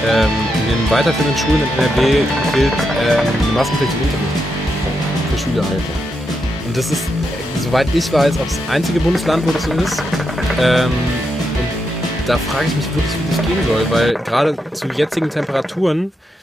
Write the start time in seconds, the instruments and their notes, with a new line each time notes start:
Already playing: overdriven electric guitar D3 A3 D4
0.06 picked electric bass D2, distorted electric guitar D3 A3 D4, lead electric guitar A5, crash
0.22 picked electric bass C#2, distorted electric guitar A2 E3 A3, kick, crash
0.38 picked electric bass C#2, distorted electric guitar A2 E3 A3, crash
0.53 picked electric bass C#2, distorted electric guitar A2 E3 A3, lead electric guitar G5, snare, crash
0.69 distorted electric guitar A2 E3 A3, lead electric guitar C6, kick, crash
0.85 picked electric bass C#2, distorted electric guitar A2 E3 A3, lead electric guitar A5, kick, crash
1.01 picked electric bass C#2, distorted electric guitar A2 E3 A3, lead electric guitar G5, crash
1.17 picked electric bass C#2, distorted electric guitar A2 E3 A3, lead electric guitar A5, snare, crash
1.33 picked electric bass C#2, distorted electric guitar A2 E3 A3, crash
1.49 picked electric bass D2, distorted electric guitar D3 A3 D4, kick, crash
1.64 picked electric bass D2, distorted electric guitar D3 A3 D4, crash
1.80 picked electric bass D2, distorted electric guitar D3 A3 D4, snare, crash
1.96 distorted electric guitar D3 A3 D4, kick, crash
2.12 picked electric bass D2, distorted electric guitar D3 A3 D4, kick, crash
2.28 picked electric bass D2, distorted electric guitar D3 A3 D4, lead electric guitar A5, crash
2.44 picked electric bass A1, distorted electric guitar D3 A3 D4, snare, crash
2.60 picked electric bass G1, distorted electric guitar G2 D3 G3, lead electric guitar A5, kick, crash
2.75 picked electric bass G1, distorted electric guitar G2 D3 G3, lead electric guitar E5, snare
2.92 picked electric bass G1, distorted electric guitar G2 D3 G3, lead electric guitar D5
3.08 picked electric bass G1, distorted electric guitar G2 D3 G3, snare
3.24 distorted electric guitar G2 D3 G3, snare
3.40 picked electric bass G1, distorted electric guitar G2 D3 G3, lead electric guitar D6, kick, snare
3.56 picked electric bass G1, distorted electric guitar G2 D3 G3, lead electric guitar B5
3.71 picked electric bass G1, distorted electric guitar G2 D3 G3, snare
3.87 picked electric bass G1, distorted electric guitar G2 D3 G3, snare
4.03 picked electric bass G1, distorted electric guitar G2 D3 G3, kick, open hi-hat
4.20 picked electric bass D2
4.35 picked electric bass G1, distorted electric guitar G2 D3 G3, snare, open hi-hat
4.50 picked electric bass G1, distorted electric guitar G2 D3 G3
4.66 picked electric bass B1, distorted electric guitar G2 D3 G3, kick, open hi-hat
4.83 picked electric bass G1, kick
4.98 picked electric bass G1, distorted electric guitar G2 D3 G3, snare
5.14 picked electric bass E2, distorted electric guitar G2 D3 G3, snare
5.30 picked electric bass A1, distorted electric guitar A2 E3 A3, kick, open hi-hat
5.46 picked electric bass A1, distorted electric guitar A2 E3, open hi-hat
5.62 picked electric bass A1, distorted electric guitar A2 E3, snare, open hi-hat
5.78 picked electric bass C#2, distorted electric guitar A2 E3 A3, kick, open hi-hat
5.95 picked electric bass D2, distorted electric guitar D3 A3 D4, kick, open hi-hat
6.11 picked electric bass D2, distorted electric guitar D3 A3, open hi-hat
6.27 picked electric bass D2, distorted electric guitar D3 A3, snare, open hi-hat
6.43 picked electric bass A1, distorted electric guitar A2 E3 A3, kick, open hi-hat
6.59 picked electric bass A1, distorted electric guitar A2 E3, open hi-hat
6.76 picked electric bass A1, distorted electric guitar A2 E3, open hi-hat
6.91 picked electric bass A1, distorted electric guitar A2 E3 A3, snare, open hi-hat
7.07 picked electric bass A1, distorted electric guitar A2 E3, kick, open hi-hat
7.23 picked electric bass G1, distorted electric guitar G2 D3 G3, kick, open hi-hat
7.38 picked electric bass G1, distorted electric guitar G2 D3 G3, open hi-hat
7.55 picked electric bass G1, distorted electric guitar G2 D3, snare, open hi-hat
7.71 picked electric bass B1, distorted electric guitar G2 D3, open hi-hat
7.87 picked electric bass A1, distorted electric guitar A2 E3 A3, kick, open hi-hat
8.03 picked electric bass A1, distorted electric guitar A2 E3, open hi-hat
8.19 picked electric bass A1, distorted electric guitar A2 E3, snare, open hi-hat
8.34 picked electric bass C#2, distorted electric guitar A2 E3 A3, kick, open hi-hat
8.50 picked electric bass D2, distorted electric guitar D3 A3 D4, kick, open hi-hat
8.68 picked electric bass D2, distorted electric guitar D3 A3, open hi-hat
8.83 picked electric bass D2, distorted electric guitar D3 A3, snare, open hi-hat
8.99 picked electric bass A1, distorted electric guitar A2 E3 A3, kick, open hi-hat
9.15 picked electric bass A1, distorted electric guitar A2 E3, open hi-hat
9.31 picked electric bass A1, distorted electric guitar A2 E3, open hi-hat
9.47 picked electric bass A1, distorted electric guitar A2 E3 A3, snare, open hi-hat
9.63 picked electric bass F#1, distorted electric guitar A2 E3, kick, open hi-hat
9.79 picked electric bass G1, distorted electric guitar G2 D3 G3, kick, open hi-hat
9.95 picked electric bass G1, distorted electric guitar G2 D3 G3, open hi-hat
10.11 picked electric bass G1, distorted electric guitar G2 D3, snare, open hi-hat
10.28 picked electric bass G1, distorted electric guitar G2 D3, open hi-hat
10.43 picked electric bass A1, distorted electric guitar A2 E3 A3, kick, open hi-hat
10.59 picked electric bass A1, distorted electric guitar A2 E3, overdriven electric guitar A3, open hi-hat
10.75 picked electric bass A1, distorted electric guitar A2 E3, overdriven electric guitar A3, snare, open hi-hat
10.91 picked electric bass A1, distorted electric guitar A2 E3 A3, kick, open hi-hat
11.07 picked electric bass D2, distorted electric guitar D3 A3 D4, kick, open hi-hat
11.23 picked electric bass D2, distorted electric guitar D3 A3, overdriven electric guitar D4, open hi-hat
11.39 picked electric bass B1, distorted electric guitar D3 A3, overdriven electric guitar D4, snare, open hi-hat
11.55 picked electric bass A1, distorted electric guitar A2 E3 A3, kick, open hi-hat
11.70 picked electric bass A1, distorted electric guitar A2 E3, overdriven electric guitar A3, open hi-hat
11.86 picked electric bass A1, distorted electric guitar A2 E3, overdriven electric guitar A3, open hi-hat
12.02 picked electric bass A1, distorted electric guitar A2 E3 A3, snare, open hi-hat
12.19 picked electric bass A1, distorted electric guitar A2 E3, overdriven electric guitar A3, kick, open hi-hat
12.34 picked electric bass G1, distorted electric guitar G2 D3 G3, kick, open hi-hat
12.50 picked electric bass G1, distorted electric guitar G2 D3 G3, open hi-hat
12.66 picked electric bass G1, distorted electric guitar G2 D3, overdriven electric guitar G3, snare, open hi-hat
12.82 picked electric bass B1, distorted electric guitar G2 D3, overdriven electric guitar G3, open hi-hat
12.98 picked electric bass A1, distorted electric guitar A2 E3 A3, kick, open hi-hat
13.14 picked electric bass A1, distorted electric guitar A2 E3, overdriven electric guitar A3, open hi-hat
13.31 picked electric bass A1, distorted electric guitar A2 E3, overdriven electric guitar A3, snare, open hi-hat
13.47 picked electric bass E2, distorted electric guitar A2 E3 A3, kick, open hi-hat
13.63 picked electric bass D2, distorted electric guitar D3 A3 D4, kick, open hi-hat
13.78 picked electric bass D2, distorted electric guitar D3 A3, overdriven electric guitar D4, open hi-hat
13.94 picked electric bass D2, distorted electric guitar D3 A3, overdriven electric guitar D4, snare, open hi-hat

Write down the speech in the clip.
Ähm, in den weiterführenden Schulen in NRW gilt ähm, eine Maskenpflicht im Unterricht für Schüler. Alter. Und das ist, äh, soweit ich weiß, auch das einzige Bundesland, wo das so ist. Ähm, und da frage ich mich wirklich, wie das gehen soll, weil gerade zu jetzigen Temperaturen,